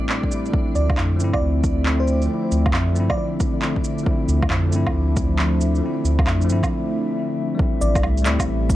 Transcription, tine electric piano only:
Already playing: G3 A3 C4 E4
0.31 G3 A3 C4
0.35 E4
0.50 F3 A3
0.56 C4 E4
1.16 F3 A3
1.22 C4 E4
2.26 F3 A3
2.31 C4 E4
2.92 F3 A3
2.98 C4 E4
4.03 F3 A3
4.08 C4 E4
4.68 F3 A3
4.74 C4 E4
5.78 F3 A3
5.83 C4 E4
6.44 F3 A3
6.50 C4 E4
7.55 G3 A3
7.60 C4 E4
8.22 G3 A3
8.28 C4 E4

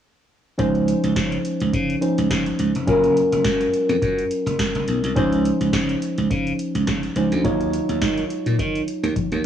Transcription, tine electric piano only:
0.58 F3 C#4 D#4 C5
2.01 F3 C#4 D#4 C5
2.87 F#3 C#4 F4 A#4
5.15 F3 C#4 D#4 C5
7.16 F3 C#4 D#4 C5
7.44 F#3 D#4 F4 C#5

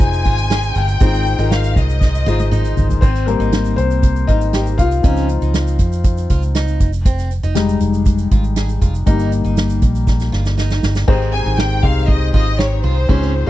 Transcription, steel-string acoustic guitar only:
0.25 F4
0.50 G#4
0.76 F4
1.00 C4
1.39 D#4
2.26 F4
2.51 D#4
3.02 C4
3.40 D#4
4.28 F4
4.54 G4
4.79 F4
5.04 C#4
5.42 D#4
6.30 F4
6.55 D#4
7.06 C4
7.43 D#4
8.31 F4
8.56 G#4
8.81 F4
9.07 D#4
9.44 D#4
10.32 F4
10.57 D#4
11.08 C4
11.46 D#4
12.34 F4
12.59 G4
12.84 F4
13.09 C#4

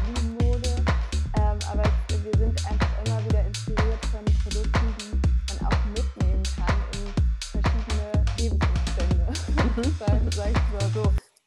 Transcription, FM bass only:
0.16 D2
0.40 G2
0.64 D2
0.77 D2
1.13 D2
1.26 D1
1.37 E2
1.74 B1
2.09 E2
2.33 A2
2.47 E2
2.71 B1
3.06 A2
3.68 E1
4.03 A1
4.27 D2
4.51 A1
4.64 A1
5.13 C2
5.24 C2
5.61 G1
5.96 C2
6.21 F2
6.34 C2
6.58 G1
6.93 D1
7.55 A1
7.90 D2
8.14 G2
8.38 D2
8.51 D2
8.87 A1
9.00 C2
9.11 E2
9.48 B1
9.84 E2
10.08 A2
10.21 E2
10.45 B1
10.80 A2

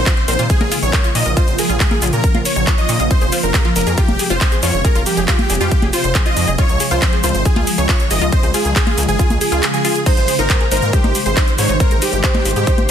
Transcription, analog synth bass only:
0.28 A#1
0.39 A#2
0.61 A#1
0.82 A#1
1.15 A#2
1.26 A#1
1.48 A#1
1.69 A#1
2.02 A#1
2.13 A#2
2.35 A#1
2.56 A#1
2.89 A#2
3.00 A#1
3.22 F1
3.43 F1
3.76 F1
3.87 F2
4.08 F1
4.30 F1
4.63 F2
4.74 F1
4.95 F1
5.17 F1
5.50 F1
5.61 F2
5.82 F1
6.04 F1
6.37 F2
6.48 F1
6.69 C#2
6.91 C#2
7.24 C#2
7.35 G#1
7.56 C#2
7.78 C#2
8.11 G#1
8.22 C#2
8.43 C#2
8.65 C#2
8.98 C#2
9.08 G#1
9.30 C#2
9.52 C#2
10.17 G#1
10.39 G#1
10.72 G#1
10.82 G#2
11.04 G#1
11.26 G#1
11.58 G#2
11.69 G#1
11.91 G#1
12.13 G#1
12.45 G#1
12.56 G#2
12.78 G#1

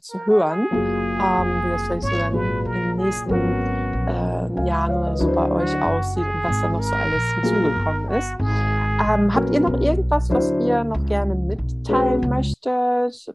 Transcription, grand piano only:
0.71 F#3 A#3 F4
0.76 G#4
2.32 A#2 F#3 F4 G#4
3.26 F#3 B3 C#4
3.31 A#4
4.57 F5 G#5
4.89 C#5 F5
5.07 B4 D#5
5.19 F#3 D4 E4 B4
5.28 C5
7.43 F#3 A#3 F4 G#4
9.34 F#3 A#3 C#4 A#4
9.41 B3
10.30 F#3 D4 E4 C5
11.89 G#3 C#4 F#4 B4

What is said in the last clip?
zu hören, ähm, wie das vielleicht so dann in den nächsten äh, Jahren oder so bei euch aussieht und was da noch so alles hinzugekommen ist. Ähm, habt ihr noch irgendwas, was ihr noch gerne mitteilen möchtet,